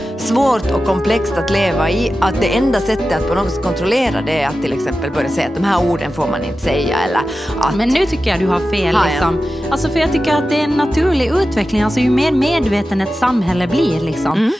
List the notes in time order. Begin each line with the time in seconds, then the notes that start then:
Already playing: F#3 A3 C#4 D#4
0.00 F#2
0.20 A3 C#4 D#4, cross-stick, snare, shaker
0.41 B1, kick, snare, shaker
0.62 C#2 C#3 G3 C4 F4 G#4, kick, snare, shaker
0.84 snare, shaker
1.05 G3 F4, cross-stick, snare, shaker
1.27 C#4, kick, snare, shaker
1.48 G#1 G#2, kick, snare, shaker
1.70 G#1 G3 C4 F4, cross-stick, snare, shaker
1.91 snare, shaker
2.12 C#2, kick, snare, shaker
2.17 D#4
2.34 G1 G2 F3 A#3 C4 F4, kick, cross-stick, snare, shaker
2.56 snare, shaker
2.61 G4
2.77 snare, shaker
2.98 B3 D4 G#4, kick, cross-stick, snare, shaker
3.03 G#4
3.20 E1 E3, kick, snare, shaker
3.41 B1 G#4, snare, shaker
3.63 B3 D4 G#4 B4, cross-stick, snare, shaker
3.84 E1, kick, snare, shaker
4.06 A1 A2 G#3 C#4 E4, kick, snare, shaker
4.28 snare, shaker
4.49 G#3 C#4 E4, cross-stick, snare, shaker
4.54 A4
4.65 G#4
4.70 E2 F#4, kick, snare, shaker
4.87 F4
4.92 E2 E3, kick, snare, shaker
4.98 E4
5.08 D4
5.13 E2 G#3 C#4 E4, cross-stick, snare, shaker
5.29 B3
5.34 snare, shaker
5.39 C#4
5.56 kick, snare, shaker
5.77 G#1 G#2 F#3 B3 D4, kick, cross-stick, snare, shaker
5.99 snare, shaker
6.20 F#3 B3 D4, snare, shaker
6.41 D2, kick, cross-stick, snare, shaker
6.62 G1 G3 B3 F4 A4, kick, snare, shaker
6.69 F4
6.84 D2 B3 F4 A4, snare, shaker
7.05 cross-stick, snare, shaker
7.11 E4
7.27 kick, snare, shaker
7.31 D4
7.48 F#1 F#3 A3 E4 G#4, kick, snare, shaker
7.54 E4
7.70 snare, shaker
7.91 A3 E4 G#4, cross-stick, snare, shaker
8.12 C#2, kick, snare, shaker
8.34 C#2 C#3 A3 E4 G#4, kick, snare, shaker
8.39 G#4
8.55 C#2, cross-stick, snare, shaker
8.77 snare, shaker
8.82 F#4
8.98 G3 D4 E4 F#4, kick, snare, shaker
9.20 E1 E3, kick, cross-stick, snare, shaker
9.26 F#4
9.41 snare, shaker
9.62 G3 D4 F#4, snare, shaker
9.84 B1, kick, cross-stick, snare, shaker
10.04 A1 A2 G3 C#4 F#4, kick, snare, shaker
10.11 B4
10.26 E2 G3 C#4 F#4, snare, shaker
10.48 cross-stick, snare, shaker
10.53 A4
10.70 F#3 C#4 E4 G4, kick, snare, shaker
10.91 D2 D3, kick, snare, shaker
10.96 A4
11.13 snare, shaker
11.34 F#3 C#4 E4, cross-stick, snare, shaker
11.56 A1, kick, snare, shaker
11.77 A1 A2 F#3 C#4 E4, kick, snare, shaker
11.98 A1, cross-stick, snare, shaker
12.03 F#4
12.20 snare, shaker
12.41 D4 G#4 C#5, kick, snare, shaker
12.62 E2 E3, kick, cross-stick, snare, shaker
12.84 snare, shaker
13.04 D4 G#4 C#5, snare, shaker
13.26 B1, kick, cross-stick, snare, shaker
13.48 B1 B2, kick, snare, shaker
13.69 B1 D4 G#4 C#5, snare, shaker
13.73 G#4
13.90 cross-stick, snare, shaker
14.12 C#4 E4 A4, kick, snare, shaker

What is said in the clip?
svårt och komplext att leva i att det enda sättet att på något sätt kontrollera det är att till exempel börja säga att de här orden får man inte säga eller att Men nu tycker jag du har fel. Jag? Liksom. Alltså, för jag tycker att det är en naturlig utveckling. Alltså, ju mer medveten ett samhälle blir liksom, Mm.